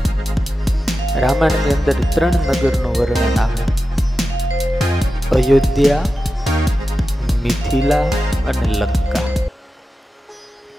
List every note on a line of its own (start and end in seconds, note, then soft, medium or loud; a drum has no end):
0.05 1.48 G#1 medium
0.05 1.48 G#3 medium
0.05 1.48 G#4 medium
0.05 1.48 C5 medium
0.05 1.48 F5 medium
0.05 1.48 A#5 medium
0.05 kick loud
0.05 closed hi-hat medium
0.26 closed hi-hat medium
0.37 kick loud
0.46 closed hi-hat medium
0.67 kick loud
0.67 closed hi-hat medium
0.88 snare loud
0.88 closed hi-hat medium
0.99 1.05 F5 medium
1.08 1.16 F5 medium
1.08 closed hi-hat medium
1.20 1.26 C5 medium
1.29 1.36 C5 medium
1.29 closed hi-hat medium
1.50 1.69 G#1 medium
1.50 1.68 G#3 loud
1.50 1.68 G#4 medium
1.50 1.68 C5 medium
1.50 1.68 F5 medium
1.50 1.68 A#5 loud
1.50 open hi-hat loud
1.70 3.13 C2 loud
1.70 3.13 C4 medium
1.70 3.13 C5 medium
1.70 3.13 D#5 medium
1.70 3.13 G5 medium
1.70 3.13 A#5 medium
1.70 kick loud
1.70 closed hi-hat medium
1.91 closed hi-hat medium
2.02 2.41 F5 medium
2.02 kick loud
2.12 closed hi-hat medium
2.33 kick loud
2.33 closed hi-hat medium
2.44 2.58 C5 medium
2.53 snare loud
2.53 closed hi-hat medium
2.65 2.93 C5 medium
2.74 kick loud
2.74 closed hi-hat medium
2.95 3.36 A#4 medium
2.95 kick medium
2.95 closed hi-hat medium
3.15 3.34 C2 loud
3.15 3.34 C4 medium
3.15 3.34 C5 medium
3.15 3.34 D#5 medium
3.15 3.34 G5 medium
3.15 3.34 A#5 loud
3.15 open hi-hat medium
3.36 4.79 F1 loud
3.36 4.79 F3 medium
3.36 4.79 F4 medium
3.36 4.79 D#5 medium
3.36 4.79 G5 medium
3.36 4.79 G#5 medium
3.36 kick loud
3.36 closed hi-hat medium
3.57 closed hi-hat medium
3.68 kick loud
3.77 closed hi-hat medium
3.98 kick loud
3.98 closed hi-hat medium
4.19 snare loud
4.19 closed hi-hat medium
4.30 4.36 F5 medium
4.40 4.47 F5 medium
4.40 closed hi-hat medium
4.51 4.57 C5 medium
4.60 4.67 C5 medium
4.60 closed hi-hat medium
4.81 5.00 F2 loud
4.81 4.99 F3 loud
4.81 4.99 F4 medium
4.81 4.99 D#5 medium
4.81 4.99 G5 medium
4.81 4.99 G#5 loud
4.81 open hi-hat medium
5.01 6.44 D#1 loud
5.01 6.44 D#3 medium
5.01 6.44 D#4 medium
5.01 6.44 C#5 medium
5.01 6.44 F5 medium
5.01 6.44 G5 medium
5.01 kick loud
5.01 closed hi-hat medium
5.22 closed hi-hat medium
5.33 5.73 F5 medium
5.33 kick loud
5.43 closed hi-hat medium
5.64 kick loud
5.64 closed hi-hat medium
5.84 snare loud
5.84 closed hi-hat medium
6.05 kick loud
6.05 closed hi-hat medium
6.16 6.22 G5 medium
6.26 6.33 G5 medium
6.26 kick medium
6.26 closed hi-hat medium
6.46 6.69 D#2 loud
6.46 6.65 D#3 medium
6.46 6.65 D#4 medium
6.46 6.65 C#5 medium
6.46 6.65 F5 medium
6.46 6.65 G5 loud
6.46 open hi-hat medium
6.67 8.10 G#1 medium
6.67 8.10 G#3 medium
6.67 8.10 G#4 medium
6.67 8.10 C5 medium
6.67 8.10 A#5 medium
6.67 kick loud
6.67 closed hi-hat medium
6.88 closed hi-hat medium
6.99 kick loud
7.08 closed hi-hat medium
7.29 kick loud
7.29 closed hi-hat medium
7.50 snare loud
7.50 closed hi-hat medium
7.61 7.67 F5 medium
7.70 7.78 F5 medium
7.70 closed hi-hat medium
7.82 7.88 C5 medium
7.91 7.98 C5 medium
7.91 closed hi-hat medium
8.12 8.31 G#1 loud
8.12 8.30 G#3 medium
8.12 8.30 G#4 medium
8.12 8.30 C5 medium
8.12 8.30 F5 medium
8.12 8.30 A#5 loud
8.12 open hi-hat medium
8.33 9.48 C2 loud
8.33 9.48 C4 medium
8.33 9.48 G5 medium
8.33 9.48 A#5 medium
8.33 kick loud
8.33 closed hi-hat medium
8.53 closed hi-hat medium
8.65 9.04 F5 medium
8.65 kick loud
8.74 closed hi-hat medium
8.95 kick loud
8.95 closed hi-hat medium
9.06 9.20 C5 medium
9.15 snare loud
9.15 closed hi-hat medium
9.27 9.48 C5 medium
9.36 kick loud
9.36 closed hi-hat medium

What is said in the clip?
રામાયણની અંદર ત્રણ નગરનું વર્ણન આવે. અયોધ્યા, મિથિલા અને લંકા.